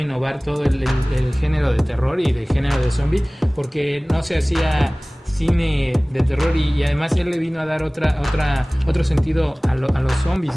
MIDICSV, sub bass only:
0, 0, Header, 1, 2, 480
1, 0, Start_track
1, 0, Key_signature, -4, "major"
1, 0, Tempo, 923077
1, 931, Time_signature, 4, 2, 24, 8
1, 5387, End_track
2, 0, Start_track
2, 0, Title_t, "Sub bass"
2, 0, Program_c, 0, 38
2, 212, Note_on_c, 0, 34, 48
2, 264, Note_off_c, 0, 34, 0
2, 340, Note_on_c, 0, 34, 94
2, 430, Note_off_c, 0, 34, 0
2, 451, Note_on_c, 0, 32, 106
2, 646, Note_off_c, 0, 32, 0
2, 691, Note_on_c, 0, 36, 102
2, 1079, Note_off_c, 0, 36, 0
2, 1301, Note_on_c, 0, 34, 96
2, 1689, Note_off_c, 0, 34, 0
2, 2131, Note_on_c, 0, 37, 50
2, 2183, Note_off_c, 0, 37, 0
2, 2260, Note_on_c, 0, 37, 90
2, 2349, Note_off_c, 0, 37, 0
2, 2372, Note_on_c, 0, 36, 94
2, 2566, Note_off_c, 0, 36, 0
2, 2741, Note_on_c, 0, 31, 88
2, 2830, Note_off_c, 0, 31, 0
2, 2852, Note_on_c, 0, 32, 107
2, 3046, Note_off_c, 0, 32, 0
2, 3221, Note_on_c, 0, 36, 91
2, 3610, Note_off_c, 0, 36, 0
2, 4053, Note_on_c, 0, 34, 50
2, 4104, Note_off_c, 0, 34, 0
2, 4180, Note_on_c, 0, 34, 92
2, 4270, Note_off_c, 0, 34, 0
2, 4290, Note_on_c, 0, 32, 108
2, 4485, Note_off_c, 0, 32, 0
2, 4531, Note_on_c, 0, 36, 100
2, 4920, Note_off_c, 0, 36, 0
2, 5141, Note_on_c, 0, 36, 97
2, 5387, Note_off_c, 0, 36, 0
2, 5387, End_track
0, 0, End_of_file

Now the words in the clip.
innovar todo el, el- el género de terror y de género de zombie, porque no se hacía cine de terror y, y además él le vino a dar otra otra otro sentido a, lo- a los zombies,